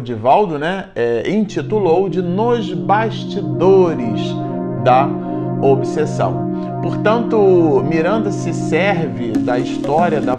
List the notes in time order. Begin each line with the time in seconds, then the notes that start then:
1.41 C3 F#3 D#4 F4
9.34 C#3 A#3 C#4 D#4 F4
9.60 F4
9.84 C#5
9.98 G#3
10.23 C#4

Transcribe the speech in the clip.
Divaldo, né? É, intitulou de Nos Bastidores da Obsessão. Portanto, Miranda se serve da história da